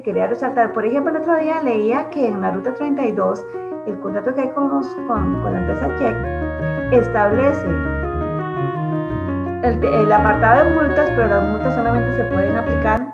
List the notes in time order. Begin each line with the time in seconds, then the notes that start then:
0.13 A#4
0.31 F4
0.49 C#4
0.67 F#4
0.85 A#4
1.03 F#4
1.21 D#4
1.39 C#4
1.56 D#4
1.75 C#4
1.92 D#4
2.10 F4
2.28 F#4
2.47 C#4
2.64 A#4
2.82 F4
3.01 C#4
3.18 F#4
3.36 A#4
3.54 F#4
3.71 D#4
3.90 C#4
4.08 D#4
4.26 C#4
4.44 D#4
4.62 F4
4.80 F4 F#4
4.98 C#4
5.16 D#2 C#4 F#4
5.33 A#1 D#4
5.51 F4 A#4
5.61 D#2
5.70 D#4
5.78 D#2
5.87 F#4 A#4
6.04 A#1 F4
6.22 D#2 F4 C#5
6.41 D#4
6.58 D#3 D#4 C#5
6.77 C#4
6.85 A#1
6.95 F4 A#4
7.14 F4
7.30 F#2 C#4 A#4
7.49 D#4
7.67 D#2 C#4 A#4
7.85 C#2 D#4
8.03 F4 G#4
8.12 D#2
8.21 D#4
8.29 D#3
8.39 F#4
8.56 C#3 F4
8.74 D#3 F4
8.92 D#4
9.10 A#1 D#4
9.19 F#2
9.28 C#4
9.46 F4
9.64 D#2 F4
9.81 C#4 G#4
9.91 D#3
10.00 D#4
10.17 D#2 C#4 A#4
10.35 A#1 D#4
10.52 F4 C#5
10.62 D#2
10.70 D#4
10.80 D#2
10.88 F#4 C#5
11.06 A#1 F4
11.24 D#2 F4 F5
11.42 D#4
11.60 D#3 D#4 F5
11.78 C#4
11.87 A#1
11.95 F4 C#5
12.13 F4
12.30 F#2 C#4 C#5
12.48 D#4
12.66 D#2 C#4 C#5
12.83 C#2 D#4